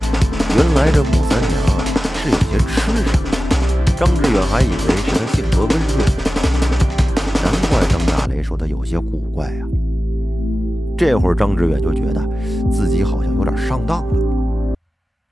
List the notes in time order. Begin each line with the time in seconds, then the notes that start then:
Already playing: A1 A3 C4 E4 A4
0.03 closed hi-hat
0.13 snare
0.21 E1, kick, closed hi-hat
0.32 snare
0.39 snare, closed hi-hat
0.49 snare, closed hi-hat
0.58 B1, snare, closed hi-hat
0.68 snare, closed hi-hat
0.76 snare, closed hi-hat
0.85 snare
0.94 kick, closed hi-hat
1.05 snare
1.13 kick, closed hi-hat
1.23 G1, closed hi-hat
1.30 snare, closed hi-hat
1.41 snare
1.50 closed hi-hat, open hi-hat
1.67 kick, closed hi-hat
1.78 snare
1.86 snare, closed hi-hat
1.96 E1, snare
2.04 snare, closed hi-hat
2.14 snare, closed hi-hat
2.22 open hi-hat
2.32 snare, closed hi-hat
2.41 A1 D4 G4, kick, closed hi-hat
2.51 snare
2.59 kick, closed hi-hat
2.69 closed hi-hat
2.77 snare, closed hi-hat
2.87 snare
2.96 closed hi-hat
3.06 snare
3.14 E1, kick, closed hi-hat
3.24 snare
3.32 snare, closed hi-hat
3.51 B1, snare, closed hi-hat
3.61 snare, closed hi-hat
3.69 closed hi-hat
3.87 kick, closed hi-hat
3.97 closed hi-hat
4.05 kick, snare, closed hi-hat
4.16 G1, closed hi-hat
4.24 snare, closed hi-hat
4.34 snare
4.42 closed hi-hat, open hi-hat
4.60 kick, closed hi-hat
4.71 snare
4.79 closed hi-hat, open hi-hat
4.89 snare
4.97 snare, closed hi-hat
5.07 snare
5.14 snare, closed hi-hat
5.26 snare
5.34 A1, kick, closed hi-hat
5.44 snare
5.52 kick, closed hi-hat
5.62 closed hi-hat
5.70 snare, closed hi-hat
5.80 snare
5.89 closed hi-hat
5.99 snare
6.07 E1, kick, closed hi-hat
6.18 snare
6.25 snare, closed hi-hat
6.36 snare, closed hi-hat
6.43 B1, snare, closed hi-hat
6.54 snare, closed hi-hat
6.62 snare, closed hi-hat
6.71 snare
6.80 kick, closed hi-hat
6.90 snare
6.98 kick, snare, closed hi-hat
7.08 G1, closed hi-hat
7.17 snare, closed hi-hat
7.26 snare
7.35 snare, closed hi-hat
7.45 snare, closed hi-hat
7.53 snare, closed hi-hat
7.63 snare, closed hi-hat
7.71 G1, snare, closed hi-hat
7.81 snare, closed hi-hat
7.90 A1, kick, snare, closed hi-hat
8.00 snare, closed hi-hat
8.08 snare, closed hi-hat
8.17 snare, closed hi-hat
8.26 A1 A3 C4 E4 G4
9.73 A1
11.19 A1 D4
12.65 A1
14.12 A1 E4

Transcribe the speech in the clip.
原来这穆三娘啊。是有些痴傻，张志远还以为是她性格温顺呢，难怪张大雷说他有些古怪啊。这会儿张志远就觉得自己好像有点上当了。